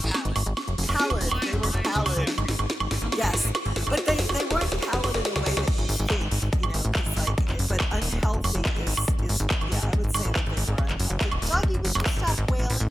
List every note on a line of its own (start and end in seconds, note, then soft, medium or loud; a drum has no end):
0.04 0.11 A1 medium
0.04 closed hi-hat soft
0.14 snare medium
0.14 closed hi-hat medium
0.14 high woodblock soft
0.25 0.32 G#1 medium
0.25 closed hi-hat soft
0.36 0.43 G#1 loud
0.36 open hi-hat loud
0.36 high woodblock soft
0.46 0.53 G#1 loud
0.46 closed hi-hat soft
0.57 snare medium
0.57 closed hi-hat medium
0.57 high woodblock medium
0.68 0.75 F#1 medium
0.68 closed hi-hat soft
0.78 0.85 F#1 loud
0.78 open hi-hat loud
0.89 0.96 F#1 loud
0.89 open hi-hat medium
0.89 high woodblock soft
0.99 snare medium
0.99 closed hi-hat medium
1.10 1.17 D#1 medium
1.10 closed hi-hat soft
1.10 high woodblock soft
1.21 1.28 D#1 loud
1.21 open hi-hat loud
1.31 1.39 D#1 medium
1.31 high woodblock medium
1.42 snare medium
1.42 closed hi-hat medium
1.53 1.60 F#1 medium
1.53 closed hi-hat soft
1.63 1.70 F#1 loud
1.63 open hi-hat loud
1.63 high woodblock soft
1.74 1.81 F#1 medium
1.74 closed hi-hat soft
1.85 snare medium
1.85 closed hi-hat medium
1.85 high woodblock soft
1.95 2.02 C#2 medium
1.95 closed hi-hat soft
2.06 2.13 C#2 loud
2.06 open hi-hat loud
2.06 high woodblock medium
2.16 2.24 C#2 medium
2.16 closed hi-hat soft
2.27 snare medium
2.27 closed hi-hat medium
2.38 2.45 G#1 medium
2.38 closed hi-hat soft
2.38 high woodblock soft
2.48 2.56 G#1 loud
2.48 snare medium
2.48 open hi-hat loud
2.59 2.66 G#1 medium
2.59 closed hi-hat soft
2.59 high woodblock soft
2.70 snare medium
2.70 closed hi-hat medium
2.80 2.87 G#1 medium
2.80 closed hi-hat soft
2.80 high woodblock medium
2.91 2.98 G#1 loud
2.91 snare medium
2.91 open hi-hat loud
3.02 3.09 G#1 medium
3.02 closed hi-hat soft
3.12 snare medium
3.12 closed hi-hat medium
3.12 high woodblock soft
3.23 3.30 G#1 medium
3.23 closed hi-hat soft
3.33 3.41 G#1 loud
3.33 snare medium
3.33 open hi-hat loud
3.33 high woodblock soft
3.44 3.51 A1 medium
3.44 closed hi-hat soft
3.55 snare medium
3.55 closed hi-hat medium
3.55 high woodblock medium
3.65 3.73 G#1 medium
3.65 closed hi-hat soft
3.76 3.83 G#1 loud
3.76 snare medium
3.76 open hi-hat loud
3.87 3.94 G#1 medium
3.87 closed hi-hat soft
3.87 high woodblock soft
3.97 snare loud
3.97 closed hi-hat medium
4.08 4.15 F#1 medium
4.08 snare medium
4.08 closed hi-hat soft
4.08 high woodblock soft
4.19 4.26 F#1 loud
4.19 snare medium
4.19 open hi-hat loud
4.29 4.36 F#1 loud
4.29 snare medium
4.29 open hi-hat medium
4.29 high woodblock medium
4.40 snare loud
4.40 closed hi-hat medium
4.50 4.58 D#1 medium
4.50 snare medium
4.50 closed hi-hat soft
4.61 4.68 D#1 loud
4.61 snare loud
4.61 open hi-hat loud
4.61 high woodblock soft
4.72 4.79 D#1 medium
4.72 snare medium
4.82 snare loud
4.82 closed hi-hat medium
4.82 high woodblock soft
4.93 5.00 F#1 medium
4.93 snare medium
4.93 closed hi-hat soft
5.04 5.11 F#1 loud
5.04 snare loud
5.04 open hi-hat loud
5.04 high woodblock medium
5.14 5.22 F#1 medium
5.14 snare medium
5.14 closed hi-hat soft
5.25 snare loud
5.25 closed hi-hat medium
5.36 5.43 C#2 medium
5.36 snare loud
5.36 closed hi-hat soft
5.36 high woodblock soft
5.46 5.53 C#2 loud
5.46 snare loud
5.46 open hi-hat loud
5.57 5.64 C#2 loud
5.57 snare loud
5.57 closed hi-hat soft
5.57 high woodblock soft
5.68 kick loud
5.68 closed hi-hat medium
5.68 crash loud
5.78 5.85 G#1 medium
5.78 closed hi-hat soft
5.89 5.96 G#1 loud
5.89 open hi-hat loud
5.99 6.07 G#1 medium
5.99 closed hi-hat medium
6.10 kick loud
6.10 clap loud
6.10 closed hi-hat medium
6.10 high woodblock soft
6.21 6.28 G#1 medium
6.21 closed hi-hat soft
6.31 6.39 G#1 loud
6.31 open hi-hat loud
6.42 6.49 G#1 medium
6.42 closed hi-hat medium
6.53 kick loud
6.53 closed hi-hat medium
6.63 6.70 G#1 medium
6.63 closed hi-hat soft
6.63 high woodblock medium
6.74 6.81 G#1 loud
6.74 open hi-hat loud
6.85 6.92 A1 medium
6.85 closed hi-hat medium
6.95 kick loud
6.95 clap loud
6.95 closed hi-hat medium
7.06 7.13 G#1 medium
7.06 closed hi-hat soft
7.16 7.24 G#1 loud
7.16 open hi-hat loud
7.27 7.34 G#1 medium
7.27 closed hi-hat medium
7.27 high woodblock soft
7.38 kick loud
7.38 closed hi-hat medium
7.48 7.56 F#1 medium
7.48 clap soft
7.48 closed hi-hat soft
7.59 7.66 F#1 loud
7.59 open hi-hat loud
7.70 7.77 F#1 medium
7.70 closed hi-hat medium
7.80 kick loud
7.80 clap loud
7.80 closed hi-hat medium
7.80 high woodblock medium
7.91 7.98 D#1 medium
7.91 closed hi-hat soft
8.02 8.09 D#1 loud
8.02 open hi-hat loud
8.12 8.19 D#1 medium
8.12 closed hi-hat medium
8.23 kick loud
8.23 closed hi-hat medium
8.34 8.41 F#1 medium
8.34 closed hi-hat soft
8.44 8.51 F#1 loud
8.44 open hi-hat loud
8.44 high woodblock soft
8.55 8.62 F#1 medium
8.55 closed hi-hat medium
8.65 kick loud
8.65 clap loud
8.65 closed hi-hat medium
8.76 8.83 G#1 medium
8.76 closed hi-hat soft
8.87 8.94 G#1 loud
8.87 open hi-hat loud
8.97 9.05 G#1 medium
8.97 closed hi-hat medium
8.97 high woodblock medium
9.08 kick loud
9.08 closed hi-hat medium
9.19 9.26 G#1 medium
9.19 closed hi-hat soft
9.29 9.36 G#1 loud
9.29 open hi-hat loud
9.40 9.47 G#1 loud
9.40 closed hi-hat medium
9.51 kick loud
9.51 clap loud
9.51 closed hi-hat medium
9.61 9.68 G#1 medium
9.61 closed hi-hat soft
9.61 high woodblock soft
9.72 9.79 G#1 loud
9.72 open hi-hat loud
9.82 9.90 G#1 medium
9.82 closed hi-hat medium
9.93 kick loud
9.93 closed hi-hat medium
10.04 10.11 G#1 medium
10.04 closed hi-hat soft
10.14 10.22 G#1 loud
10.14 open hi-hat loud
10.14 high woodblock medium
10.25 10.32 A1 medium
10.25 closed hi-hat medium
10.36 kick loud
10.36 clap loud
10.36 closed hi-hat medium
10.46 10.53 G#1 medium
10.46 closed hi-hat soft
10.57 10.64 G#1 loud
10.57 open hi-hat loud
10.68 10.75 G#1 loud
10.68 closed hi-hat medium
10.78 kick loud
10.78 closed hi-hat medium
10.78 high woodblock soft
10.89 10.96 F#1 medium
10.89 clap soft
10.89 closed hi-hat soft
10.99 11.07 F#1 loud
10.99 open hi-hat loud
11.10 11.17 F#1 medium
11.10 closed hi-hat medium
11.21 kick loud
11.21 clap loud
11.21 closed hi-hat medium
11.31 11.39 D#1 medium
11.31 closed hi-hat soft
11.31 high woodblock medium
11.42 11.49 D#1 loud
11.42 open hi-hat loud
11.53 11.60 D#1 medium
11.53 closed hi-hat medium
11.63 kick loud
11.63 closed hi-hat medium
11.74 11.81 F#1 medium
11.74 closed hi-hat soft
11.85 11.92 F#1 loud
11.85 open hi-hat loud
11.95 12.02 F#1 medium
11.95 closed hi-hat medium
11.95 high woodblock soft
12.06 kick loud
12.06 clap loud
12.06 closed hi-hat medium
12.16 12.24 G#1 medium
12.16 closed hi-hat soft
12.27 12.34 G#1 loud
12.27 open hi-hat loud
12.38 12.45 G#1 medium
12.38 closed hi-hat medium
12.48 kick loud
12.48 closed hi-hat medium
12.59 12.66 A1 medium
12.59 closed hi-hat soft
12.70 12.77 A1 loud
12.70 open hi-hat loud
12.80 12.87 A1 medium
12.80 closed hi-hat medium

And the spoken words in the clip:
I pallid. Pallid. They were pallid. everything. You know. yes, I- but they they weren't pallid in the way that you think, you know, because like, eh, but unhealthy is is mm-hmm. yeah, I would say that they were unhealthy. Doggy, would you stop wailing?